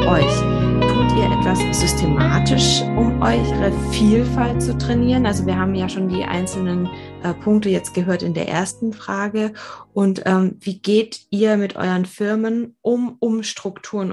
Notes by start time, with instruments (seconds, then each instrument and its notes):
Already playing: picked electric bass B1, clean electric guitar B2 B3 D#4 G#4, ambient pad D#3 G#3 B3 F#4
0.02 clean electric guitar C#5
0.21 picked electric bass B1, clean electric guitar G#4 D#5
0.60 picked electric bass B1, clean electric guitar D#4
0.82 clean electric guitar B4
0.94 clean electric guitar B4
1.00 picked electric bass B1, clean electric guitar B3 A#4
1.39 picked electric bass B1, clean electric guitar D#4
1.60 clean electric guitar G#4
1.78 picked electric bass C#2, ambient pad C#3 B3 F4, clean electric guitar C#3 G#4
2.18 picked electric bass C#2, clean electric guitar B3 F4
2.58 clean electric guitar F4
2.97 picked electric bass C#2, clean electric guitar B3
3.36 picked electric bass C#2, clean electric guitar G#4
3.76 picked electric bass C#2, clean electric guitar F4
4.15 picked electric bass C#2, clean electric guitar B3
4.54 picked electric bass C#2, clean electric guitar F4
4.94 picked electric bass F#1, ambient pad D#3 A#3 C#4 F#4, clean electric guitar F#3
5.34 picked electric bass F#1, clean electric guitar C#4
5.74 clean electric guitar D#4
6.12 picked electric bass F#1, clean electric guitar C#4 A#4
6.34 clean electric guitar C#5
6.52 picked electric bass F#1, clean electric guitar A#4 D#5
6.85 clean electric guitar A#4
6.91 picked electric bass F#1, clean electric guitar D#4 G#4
7.30 picked electric bass F#1, clean electric guitar C#4
7.70 picked electric bass F#1, clean electric guitar D#4
7.74 clean electric guitar A#4
8.09 picked electric bass G#1, clean electric guitar G#2 B4, ambient pad G#3 B3
8.50 picked electric bass G#1, clean electric guitar B3
8.89 clean electric guitar D#4
9.29 picked electric bass G#1, clean electric guitar B3
9.68 picked electric bass G#1, clean electric guitar G#4
10.07 picked electric bass G#1, clean electric guitar D#4
10.47 picked electric bass G#1, clean electric guitar B3
10.87 picked electric bass G#1, clean electric guitar D#4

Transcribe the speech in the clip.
euch. Tut ihr etwas systematisch, um eure Vielfalt zu trainieren? Also wir haben ja schon die einzelnen äh, Punkte jetzt gehört in der ersten Frage. Und ähm, wie geht ihr mit euren Firmen um, um Strukturen